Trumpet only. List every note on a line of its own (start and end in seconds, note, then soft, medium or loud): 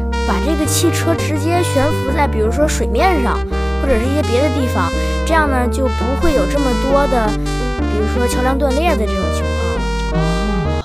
0.13 0.46 A#4 loud
0.47 0.81 G4 medium
0.82 1.16 G4 medium
1.18 1.26 C5 medium
1.36 2.57 B4 loud
2.99 3.31 A#4 medium
3.34 3.42 G4 medium
3.52 3.85 G4 medium
3.87 4.07 F4 medium
4.05 4.23 G4 medium
4.23 4.61 G#4 medium
4.59 5.66 C5 loud
5.84 6.16 A4 loud
6.21 6.53 C5 loud
6.57 6.93 B4 loud
6.92 7.26 A4 medium
7.27 7.35 G4 medium
7.46 7.78 G4 medium
7.82 8.01 F4 medium
7.99 8.19 G4 medium
8.17 8.52 B4 loud
8.70 8.78 A#4 loud
8.88 8.96 C5 medium
9.06 9.43 D5 loud
9.41 9.79 C5 loud
9.77 10.12 A#4 medium
10.13 10.67 G4 loud
10.66 10.81 G#4 medium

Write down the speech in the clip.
把这个汽车直接悬浮在比如说水面上，或者是一些别的地方，这样呢就不会有这么多的，比如说桥梁断裂的这种情况了。哦，